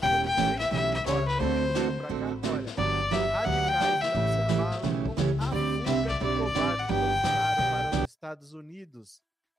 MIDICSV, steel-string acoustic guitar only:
0, 0, Header, 1, 2, 480
1, 0, Start_track
1, 0, Key_signature, 1, "major"
1, 0, Tempo, 343249
1, 41, Time_signature, 4, 2, 24, 8
1, 11263, End_track
2, 0, Start_track
2, 0, Title_t, "Steel-string acoustic guitar"
2, 0, Program_c, 0, 25
2, 31, Note_on_c, 0, 52, 52
2, 41, Note_on_c, 0, 57, 55
2, 43, Note_on_c, 0, 61, 60
2, 54, Note_on_c, 0, 67, 61
2, 346, Note_off_c, 0, 52, 0
2, 351, Note_off_c, 0, 57, 0
2, 352, Note_off_c, 0, 61, 0
2, 357, Note_off_c, 0, 67, 0
2, 518, Note_on_c, 0, 52, 73
2, 527, Note_on_c, 0, 57, 70
2, 531, Note_on_c, 0, 61, 82
2, 538, Note_on_c, 0, 67, 71
2, 684, Note_off_c, 0, 52, 0
2, 688, Note_off_c, 0, 57, 0
2, 690, Note_off_c, 0, 61, 0
2, 693, Note_off_c, 0, 67, 0
2, 993, Note_on_c, 0, 52, 62
2, 1005, Note_on_c, 0, 57, 56
2, 1010, Note_on_c, 0, 61, 57
2, 1016, Note_on_c, 0, 67, 52
2, 1308, Note_off_c, 0, 52, 0
2, 1314, Note_off_c, 0, 57, 0
2, 1316, Note_off_c, 0, 61, 0
2, 1319, Note_off_c, 0, 67, 0
2, 1487, Note_on_c, 0, 52, 74
2, 1488, Note_on_c, 0, 57, 78
2, 1496, Note_on_c, 0, 61, 80
2, 1500, Note_on_c, 0, 67, 74
2, 1648, Note_off_c, 0, 52, 0
2, 1649, Note_off_c, 0, 57, 0
2, 1653, Note_off_c, 0, 61, 0
2, 1655, Note_off_c, 0, 67, 0
2, 1954, Note_on_c, 0, 50, 52
2, 1965, Note_on_c, 0, 57, 61
2, 1971, Note_on_c, 0, 60, 56
2, 1971, Note_on_c, 0, 66, 59
2, 1978, Note_on_c, 0, 69, 61
2, 2268, Note_off_c, 0, 50, 0
2, 2273, Note_off_c, 0, 57, 0
2, 2276, Note_off_c, 0, 60, 0
2, 2276, Note_off_c, 0, 66, 0
2, 2280, Note_off_c, 0, 69, 0
2, 2441, Note_on_c, 0, 50, 69
2, 2449, Note_on_c, 0, 57, 67
2, 2454, Note_on_c, 0, 60, 70
2, 2460, Note_on_c, 0, 66, 76
2, 2466, Note_on_c, 0, 69, 80
2, 2605, Note_off_c, 0, 50, 0
2, 2609, Note_off_c, 0, 57, 0
2, 2612, Note_off_c, 0, 60, 0
2, 2615, Note_off_c, 0, 66, 0
2, 2618, Note_off_c, 0, 69, 0
2, 2921, Note_on_c, 0, 50, 49
2, 2929, Note_on_c, 0, 57, 53
2, 2930, Note_on_c, 0, 60, 56
2, 2935, Note_on_c, 0, 66, 57
2, 2945, Note_on_c, 0, 69, 55
2, 3231, Note_off_c, 0, 50, 0
2, 3235, Note_off_c, 0, 57, 0
2, 3236, Note_off_c, 0, 60, 0
2, 3238, Note_off_c, 0, 66, 0
2, 3243, Note_off_c, 0, 69, 0
2, 3395, Note_on_c, 0, 50, 62
2, 3400, Note_on_c, 0, 57, 68
2, 3403, Note_on_c, 0, 60, 74
2, 3409, Note_on_c, 0, 66, 74
2, 3415, Note_on_c, 0, 69, 67
2, 3562, Note_off_c, 0, 50, 0
2, 3565, Note_off_c, 0, 57, 0
2, 3567, Note_off_c, 0, 60, 0
2, 3570, Note_off_c, 0, 66, 0
2, 3572, Note_off_c, 0, 69, 0
2, 3874, Note_on_c, 0, 50, 55
2, 3880, Note_on_c, 0, 54, 57
2, 3888, Note_on_c, 0, 59, 57
2, 3890, Note_on_c, 0, 62, 55
2, 3896, Note_on_c, 0, 67, 60
2, 4188, Note_off_c, 0, 50, 0
2, 4191, Note_off_c, 0, 54, 0
2, 4195, Note_off_c, 0, 59, 0
2, 4196, Note_off_c, 0, 62, 0
2, 4199, Note_off_c, 0, 67, 0
2, 4345, Note_on_c, 0, 50, 59
2, 4350, Note_on_c, 0, 54, 72
2, 4360, Note_on_c, 0, 59, 67
2, 4362, Note_on_c, 0, 62, 73
2, 4368, Note_on_c, 0, 67, 72
2, 4517, Note_off_c, 0, 50, 0
2, 4520, Note_off_c, 0, 54, 0
2, 4525, Note_off_c, 0, 59, 0
2, 4526, Note_off_c, 0, 62, 0
2, 4529, Note_off_c, 0, 67, 0
2, 4825, Note_on_c, 0, 50, 55
2, 4836, Note_on_c, 0, 54, 53
2, 4838, Note_on_c, 0, 59, 53
2, 4842, Note_on_c, 0, 62, 58
2, 4845, Note_on_c, 0, 67, 50
2, 5144, Note_off_c, 0, 50, 0
2, 5149, Note_off_c, 0, 54, 0
2, 5150, Note_off_c, 0, 59, 0
2, 5152, Note_off_c, 0, 62, 0
2, 5153, Note_off_c, 0, 67, 0
2, 5307, Note_on_c, 0, 50, 65
2, 5315, Note_on_c, 0, 54, 79
2, 5317, Note_on_c, 0, 59, 66
2, 5318, Note_on_c, 0, 62, 81
2, 5326, Note_on_c, 0, 67, 76
2, 5479, Note_off_c, 0, 50, 0
2, 5483, Note_off_c, 0, 54, 0
2, 5484, Note_off_c, 0, 59, 0
2, 5484, Note_off_c, 0, 62, 0
2, 5488, Note_off_c, 0, 67, 0
2, 5789, Note_on_c, 0, 49, 50
2, 5799, Note_on_c, 0, 52, 62
2, 5799, Note_on_c, 0, 57, 59
2, 5801, Note_on_c, 0, 61, 53
2, 5810, Note_on_c, 0, 67, 61
2, 6105, Note_off_c, 0, 49, 0
2, 6110, Note_off_c, 0, 52, 0
2, 6110, Note_off_c, 0, 57, 0
2, 6111, Note_off_c, 0, 61, 0
2, 6116, Note_off_c, 0, 67, 0
2, 6268, Note_on_c, 0, 49, 62
2, 6276, Note_on_c, 0, 52, 77
2, 6278, Note_on_c, 0, 57, 68
2, 6286, Note_on_c, 0, 67, 74
2, 6287, Note_on_c, 0, 61, 69
2, 6439, Note_off_c, 0, 49, 0
2, 6443, Note_off_c, 0, 52, 0
2, 6444, Note_off_c, 0, 57, 0
2, 6448, Note_off_c, 0, 61, 0
2, 6448, Note_off_c, 0, 67, 0
2, 6746, Note_on_c, 0, 49, 58
2, 6753, Note_on_c, 0, 52, 49
2, 6758, Note_on_c, 0, 57, 51
2, 6761, Note_on_c, 0, 61, 57
2, 6766, Note_on_c, 0, 67, 58
2, 7064, Note_off_c, 0, 49, 0
2, 7067, Note_off_c, 0, 52, 0
2, 7070, Note_off_c, 0, 57, 0
2, 7071, Note_off_c, 0, 61, 0
2, 7074, Note_off_c, 0, 67, 0
2, 7226, Note_on_c, 0, 49, 69
2, 7231, Note_on_c, 0, 52, 71
2, 7241, Note_on_c, 0, 57, 69
2, 7243, Note_on_c, 0, 61, 82
2, 7248, Note_on_c, 0, 67, 77
2, 7397, Note_off_c, 0, 49, 0
2, 7400, Note_off_c, 0, 52, 0
2, 7405, Note_off_c, 0, 57, 0
2, 7406, Note_off_c, 0, 61, 0
2, 7409, Note_off_c, 0, 67, 0
2, 7706, Note_on_c, 0, 50, 57
2, 7713, Note_on_c, 0, 55, 55
2, 7722, Note_on_c, 0, 60, 52
2, 7722, Note_on_c, 0, 62, 64
2, 7727, Note_on_c, 0, 67, 62
2, 8023, Note_off_c, 0, 50, 0
2, 8027, Note_off_c, 0, 55, 0
2, 8031, Note_off_c, 0, 60, 0
2, 8031, Note_off_c, 0, 62, 0
2, 8034, Note_off_c, 0, 67, 0
2, 8194, Note_on_c, 0, 50, 69
2, 8200, Note_on_c, 0, 55, 75
2, 8205, Note_on_c, 0, 60, 81
2, 8212, Note_on_c, 0, 62, 75
2, 8217, Note_on_c, 0, 67, 72
2, 8361, Note_off_c, 0, 50, 0
2, 8364, Note_off_c, 0, 55, 0
2, 8367, Note_off_c, 0, 60, 0
2, 8370, Note_off_c, 0, 62, 0
2, 8372, Note_off_c, 0, 67, 0
2, 8676, Note_on_c, 0, 50, 52
2, 8680, Note_on_c, 0, 55, 56
2, 8686, Note_on_c, 0, 60, 54
2, 8695, Note_on_c, 0, 62, 62
2, 8699, Note_on_c, 0, 67, 54
2, 8988, Note_off_c, 0, 50, 0
2, 8990, Note_off_c, 0, 55, 0
2, 8993, Note_off_c, 0, 60, 0
2, 8997, Note_off_c, 0, 62, 0
2, 8999, Note_off_c, 0, 67, 0
2, 9154, Note_on_c, 0, 50, 63
2, 9166, Note_on_c, 0, 55, 65
2, 9167, Note_on_c, 0, 60, 77
2, 9173, Note_on_c, 0, 62, 76
2, 9178, Note_on_c, 0, 67, 69
2, 9321, Note_off_c, 0, 50, 0
2, 9327, Note_off_c, 0, 55, 0
2, 9327, Note_off_c, 0, 60, 0
2, 9330, Note_off_c, 0, 62, 0
2, 9333, Note_off_c, 0, 67, 0
2, 9633, Note_on_c, 0, 50, 52
2, 9636, Note_on_c, 0, 54, 61
2, 9646, Note_on_c, 0, 59, 60
2, 9653, Note_on_c, 0, 62, 58
2, 9653, Note_on_c, 0, 67, 63
2, 9946, Note_off_c, 0, 50, 0
2, 9948, Note_off_c, 0, 54, 0
2, 9953, Note_off_c, 0, 59, 0
2, 9956, Note_off_c, 0, 62, 0
2, 9956, Note_off_c, 0, 67, 0
2, 10115, Note_on_c, 0, 50, 77
2, 10123, Note_on_c, 0, 54, 74
2, 10129, Note_on_c, 0, 59, 74
2, 10131, Note_on_c, 0, 62, 78
2, 10134, Note_on_c, 0, 67, 76
2, 10281, Note_off_c, 0, 50, 0
2, 10285, Note_off_c, 0, 54, 0
2, 10288, Note_off_c, 0, 59, 0
2, 10289, Note_off_c, 0, 62, 0
2, 10290, Note_off_c, 0, 67, 0
2, 10596, Note_on_c, 0, 50, 54
2, 10597, Note_on_c, 0, 54, 55
2, 10605, Note_on_c, 0, 59, 56
2, 10607, Note_on_c, 0, 62, 57
2, 10611, Note_on_c, 0, 67, 55
2, 10908, Note_off_c, 0, 50, 0
2, 10908, Note_off_c, 0, 54, 0
2, 10912, Note_off_c, 0, 59, 0
2, 10913, Note_off_c, 0, 62, 0
2, 10915, Note_off_c, 0, 67, 0
2, 11074, Note_on_c, 0, 50, 73
2, 11081, Note_on_c, 0, 54, 59
2, 11087, Note_on_c, 0, 59, 71
2, 11087, Note_on_c, 0, 62, 65
2, 11089, Note_on_c, 0, 67, 74
2, 11240, Note_off_c, 0, 50, 0
2, 11244, Note_off_c, 0, 54, 0
2, 11247, Note_off_c, 0, 59, 0
2, 11247, Note_off_c, 0, 62, 0
2, 11248, Note_off_c, 0, 67, 0
2, 11263, End_track
0, 0, End_of_file